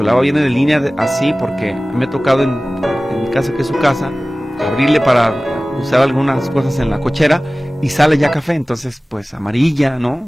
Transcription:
0.00 1.01 F#2 soft
0.00 0.48 F#4 medium
0.00 0.48 D#5 medium
0.00 0.51 F#5 medium
0.54 1.00 A#3 soft
0.54 1.00 C#4 soft
1.01 2.82 B1 medium
1.01 2.36 B4 medium
1.01 2.39 E5 loud
1.27 1.63 F#2 soft
1.50 1.86 F#3 soft
1.73 2.08 D#4 soft
1.95 2.31 B3 medium
2.18 2.54 F#4 soft
2.38 2.76 B3 medium
2.38 2.84 D#5 medium
2.64 2.86 F#2 medium
2.83 3.72 A#1 medium
2.83 3.70 G4 medium
2.83 3.70 A#4 medium
2.83 3.73 C#5 loud
3.08 3.44 A#2 medium
3.31 3.66 E3 medium
3.53 3.75 E4 medium
3.73 4.59 B1 medium
3.73 4.57 D#4 medium
3.73 4.57 F#4 medium
3.73 4.59 B4 loud
3.98 4.32 F#2 medium
4.19 4.53 D#3 medium
4.41 4.61 B3 medium
4.59 5.45 G#1 medium
4.59 4.81 G#4 medium
4.59 4.80 B4 loud
4.59 4.81 D#5 loud
4.81 5.17 D#2 medium
4.81 5.03 E5 loud
5.01 5.38 F#3 medium
5.01 5.24 C#5 loud
5.24 5.47 B3 medium
5.24 5.46 D#5 loud
5.45 6.36 E2 medium
5.45 6.34 E4 medium
5.45 6.34 G#4 medium
5.45 6.37 C#5 loud
5.69 6.05 C#3 soft
5.92 6.29 E3 soft
6.15 6.35 C#4 soft
6.32 8.22 F#2 medium
6.32 8.22 C#3 soft
6.32 8.23 F#3 soft
6.32 7.76 C#4 medium
6.32 7.79 A#4 medium
6.36 8.24 F#1 soft
6.36 7.76 F#4 medium
8.22 8.34 B1 medium
8.22 8.34 E5 loud
8.27 8.34 B4 medium

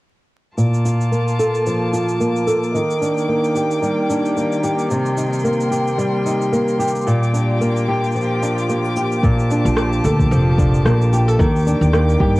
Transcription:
0.57 2.74 A#2 medium
0.57 7.03 A#3 medium
0.57 2.72 F4 medium
0.57 2.72 A5 medium
0.57 4.87 D6 medium
0.57 shaker soft
0.74 shaker soft
0.85 1.92 F4 medium
0.85 shaker medium
1.01 shaker soft
1.12 2.20 A#3 medium
1.12 shaker soft
1.28 shaker soft
1.39 2.46 A4 medium
1.39 shaker medium
1.55 shaker soft
1.67 2.81 F3 medium
1.67 shaker soft
1.93 2.80 F4 medium
1.93 shaker medium
2.09 shaker soft
2.20 3.28 A#3 medium
2.20 shaker soft
2.36 shaker soft
2.47 2.80 A4 medium
2.47 shaker medium
2.63 shaker soft
2.74 4.90 D#3 medium
2.74 7.03 D#3 medium
2.74 4.89 G5 medium
2.74 shaker soft
2.91 shaker soft
3.01 4.08 D4 medium
3.01 shaker medium
3.18 shaker soft
3.28 4.36 A#3 medium
3.44 shaker soft
3.55 4.63 G4 medium
3.55 shaker medium
3.71 shaker soft
3.82 5.97 G3 medium
3.82 shaker soft
4.09 4.97 D4 medium
4.09 shaker medium
4.25 shaker soft
4.37 5.44 A#3 medium
4.37 shaker soft
4.52 shaker soft
4.64 5.70 G4 medium
4.64 shaker medium
4.79 shaker soft
4.90 7.07 C3 medium
4.90 7.04 G5 medium
4.90 7.04 C6 medium
4.90 shaker soft
5.06 shaker soft
5.17 6.24 D#4 medium
5.17 shaker medium
5.33 shaker soft
5.39 shaker soft
5.44 6.52 A#3 medium
5.44 shaker soft
5.53 shaker soft
5.61 shaker soft
5.71 6.79 G4 medium
5.71 shaker medium
5.87 shaker soft
5.98 8.15 G3 medium
5.98 shaker soft
6.26 7.13 D#4 soft
6.26 shaker medium
6.42 shaker soft
6.52 7.60 A#3 medium
6.52 shaker soft
6.68 shaker soft
6.79 7.88 G4 medium
6.79 shaker medium
6.88 shaker medium
6.96 shaker soft
7.01 shaker soft
7.07 9.23 A#2 medium
7.07 9.21 A#3 medium
7.07 11.35 F4 medium
7.07 12.39 G4 medium
7.07 9.21 G5 medium
7.07 11.35 D6 medium
7.07 shaker soft
7.23 shaker soft
7.34 8.42 D4 medium
7.34 shaker medium
7.61 8.69 A#3 medium
7.61 shaker soft
7.77 shaker soft
7.88 8.95 G4 medium
8.04 shaker soft
8.12 10.31 F3 medium
8.12 shaker soft
8.16 shaker soft
8.21 shaker soft
8.42 9.51 D4 medium
8.42 shaker medium
8.58 shaker soft
8.69 9.77 A#3 medium
8.69 shaker soft
8.85 shaker soft
8.97 9.29 G4 medium
8.97 shaker medium
9.12 shaker soft
9.23 11.40 A#2 medium
9.23 11.37 A5 medium
9.23 kick loud
9.23 shaker soft
9.39 shaker soft
9.51 10.58 D4 medium
9.51 shaker medium
9.65 9.99 A#1 medium
9.65 shaker soft
9.77 10.85 A#3 medium
9.77 cross-stick medium
9.77 shaker soft
9.93 shaker soft
10.04 10.25 D2 medium
10.04 11.12 A4 medium
10.04 shaker medium
10.19 kick medium
10.19 shaker soft
10.31 10.80 F1 medium
10.31 11.46 F3 medium
10.31 shaker soft
10.58 11.66 D4 medium
10.58 kick loud
10.58 shaker medium
10.74 shaker soft
10.85 11.34 A#1 medium
10.85 11.93 A#3 medium
10.85 cross-stick medium
10.85 shaker soft
11.02 shaker soft
11.13 11.28 G4 medium
11.13 shaker medium
11.28 11.46 A4 soft
11.28 shaker soft
11.39 11.75 D#2 medium
11.39 12.39 D#3 medium
11.39 12.39 G5 medium
11.39 12.39 D6 medium
11.39 kick loud
11.39 shaker soft
11.56 shaker soft
11.59 shaker soft
11.62 shaker soft
11.65 12.39 D4 medium
11.65 shaker soft
11.67 shaker medium
11.81 12.15 D#2 medium
11.81 shaker soft
11.93 12.39 A#3 medium
11.93 cross-stick medium
11.93 shaker soft
12.09 shaker soft
12.20 12.39 G2 medium
12.20 12.39 G4 medium
12.20 kick medium
12.36 shaker soft

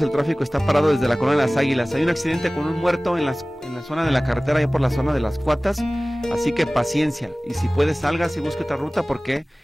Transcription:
0.00 0.40 A#3 soft
0.00 0.40 C4 soft
0.00 0.40 E4 soft
0.00 0.59 A4 medium
0.57 0.86 G2 medium
0.57 1.42 G3 medium
0.57 1.04 G4 medium
1.01 2.30 G2 medium
1.01 1.85 A4 medium
1.44 2.13 A#3 soft
1.44 2.14 C4 soft
1.44 2.14 E4 soft
1.91 2.33 A#4 medium
2.30 3.43 F2 medium
2.30 3.15 F3 medium
2.30 3.62 A4 medium
3.18 3.87 D#4 soft
3.18 3.87 F4 soft
3.18 3.88 A4 soft
3.62 4.88 F4 medium
4.04 4.32 C2 medium
4.04 4.89 C3 medium
4.48 5.77 C2 medium
4.90 5.60 D#4 soft
4.90 5.60 F4 soft
4.90 5.61 A4 soft
5.77 6.92 A#1 medium
5.77 6.63 A#3 medium
6.23 7.49 A#4 medium
6.66 7.37 G#4 soft
6.66 7.38 A#4 soft
6.66 7.38 D5 soft
7.50 7.56 A#4 medium
7.55 7.84 F2 medium
7.55 8.42 F3 soft
7.55 7.98 G#4 medium
7.99 9.36 F2 medium
7.99 8.22 F4 medium
8.24 8.88 A#4 medium
8.44 9.17 G#4 soft
8.44 9.17 A#4 soft
8.44 9.18 D5 soft
8.94 9.34 G#4 medium

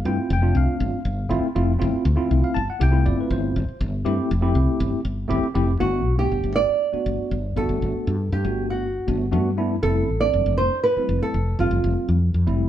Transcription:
0.05 0.16 G2 medium
0.05 0.29 A3 medium
0.05 0.29 C4 medium
0.05 0.29 E4 medium
0.05 0.30 F4 medium
0.05 0.30 G5 medium
0.30 0.52 F1 medium
0.30 0.56 G5 medium
0.42 0.99 A3 medium
0.42 0.99 C4 medium
0.42 0.99 D4 medium
0.42 0.99 F4 medium
0.55 0.66 C2 medium
0.55 1.27 F5 medium
0.80 0.91 G1 medium
1.05 1.27 G1 medium
1.29 1.41 G1 medium
1.29 1.46 A3 loud
1.29 1.46 C4 loud
1.29 1.46 E4 medium
1.29 1.46 F4 loud
1.43 muted fretless electric bass stroke soft
1.55 1.77 F1 medium
1.55 1.71 A3 medium
1.55 1.71 C4 medium
1.55 1.72 E4 medium
1.55 1.72 F4 loud
1.79 1.92 G1 loud
1.79 2.04 A3 medium
1.79 2.04 C4 medium
1.79 2.04 E4 medium
1.79 2.04 F4 medium
2.05 2.16 D2 medium
2.16 2.57 A3 medium
2.16 2.58 C4 medium
2.16 2.58 E4 medium
2.16 2.58 F4 loud
2.16 muted fretless electric bass stroke soft
2.31 2.42 C2 medium
2.44 2.56 F5 medium
2.44 muted fretless electric bass stroke soft
2.54 2.67 G1 medium
2.54 2.67 A5 loud
2.70 2.81 F#5 medium
2.79 3.07 C2 loud
2.79 2.88 A3 medium
2.79 2.88 C4 medium
2.79 2.88 E4 medium
2.79 2.89 G4 medium
2.79 3.06 G5 loud
2.91 3.57 A3 medium
2.91 3.57 C4 medium
2.91 3.57 E4 medium
2.91 3.57 F4 medium
3.06 3.17 G1 medium
3.06 3.18 D5 medium
3.21 3.32 B4 medium
3.31 3.52 G1 loud
3.31 3.78 C5 medium
3.56 3.67 G1 medium
3.68 muted fretless electric bass stroke soft
3.81 4.02 G1 loud
4.05 4.17 G2 medium
4.05 4.30 A3 loud
4.05 4.30 C4 medium
4.05 4.30 E4 medium
4.05 4.30 G4 loud
4.31 4.53 F1 loud
4.41 4.99 A3 medium
4.41 4.99 C4 medium
4.41 4.99 E4 medium
4.41 5.00 G4 loud
4.55 4.66 C2 medium
4.80 4.91 G1 medium
5.05 5.27 G1 medium
5.28 5.42 G1 medium
5.28 5.46 A3 loud
5.28 5.46 C4 loud
5.28 5.46 E4 medium
5.28 5.47 G4 loud
5.43 muted fretless electric bass stroke soft
5.54 5.77 F1 medium
5.54 5.72 A3 medium
5.54 5.72 C4 medium
5.54 5.72 E4 medium
5.54 5.72 G4 loud
5.79 6.06 G1 medium
5.79 6.05 A3 medium
5.79 6.05 B3 medium
5.79 6.05 D4 medium
5.79 6.18 F#4 medium
5.79 6.05 F#4 medium
6.06 6.28 B1 medium
6.18 6.67 A3 medium
6.18 6.67 B3 medium
6.18 6.67 D4 medium
6.18 6.67 G4 medium
6.18 6.55 G4 medium
6.32 6.43 G1 medium
6.44 6.66 G1 medium
6.56 7.60 D5 medium
6.92 7.34 A3 medium
6.92 7.34 B3 medium
6.92 7.34 D4 medium
6.92 7.34 F#4 medium
6.92 muted fretless electric bass stroke soft
7.06 7.17 G1 medium
7.31 7.53 G1 medium
7.56 7.68 G1 medium
7.56 8.13 A3 medium
7.56 8.14 B3 medium
7.56 8.14 D4 medium
7.56 8.14 F#4 medium
7.56 8.32 A4 medium
7.69 7.80 G1 medium
7.82 7.93 G1 medium
8.07 8.29 G2 medium
8.32 8.43 G2 medium
8.32 8.70 G4 medium
8.44 8.99 G1 medium
8.44 8.85 A3 medium
8.44 8.86 B3 medium
8.44 8.86 D4 medium
8.44 8.86 F#4 medium
8.70 9.17 F#4 medium
9.07 9.34 G1 medium
9.07 9.24 A3 medium
9.07 9.24 B3 medium
9.07 9.24 D4 medium
9.07 9.24 F#4 medium
9.32 9.76 G2 medium
9.32 9.49 A3 medium
9.32 9.49 B3 medium
9.32 9.49 D4 medium
9.32 9.49 F#4 loud
9.57 9.74 A3 medium
9.57 9.75 B3 medium
9.57 9.74 D4 medium
9.57 9.74 E4 loud
9.83 10.09 F1 medium
9.83 10.08 G3 medium
9.83 10.08 A3 medium
9.83 10.08 C4 medium
9.83 10.09 E4 medium
9.83 10.22 A4 medium
10.09 10.30 A1 medium
10.21 10.69 G3 medium
10.21 10.70 A3 medium
10.21 10.70 C4 medium
10.21 10.70 D4 medium
10.21 10.57 D5 medium
10.33 10.44 F1 medium
10.46 10.68 F1 medium
10.58 10.82 C5 medium
10.84 11.23 B4 medium
10.96 11.37 G3 medium
10.96 11.37 A3 medium
10.96 11.37 C4 medium
10.96 11.38 E4 medium
10.96 muted fretless electric bass stroke soft
11.09 11.20 F1 medium
11.23 11.61 A4 medium
11.34 11.56 F1 medium
11.59 11.70 F1 medium
11.59 12.16 G3 medium
11.59 12.16 A3 medium
11.59 12.16 C4 medium
11.59 12.16 F4 medium
11.59 12.06 F4 medium
11.71 11.82 F1 medium
11.84 11.95 F1 medium
12.09 12.31 F2 medium
12.34 12.45 F2 medium
12.47 12.68 F1 medium
12.47 12.68 G3 medium
12.47 12.68 A3 medium
12.47 12.68 C4 medium
12.47 12.68 E4 medium

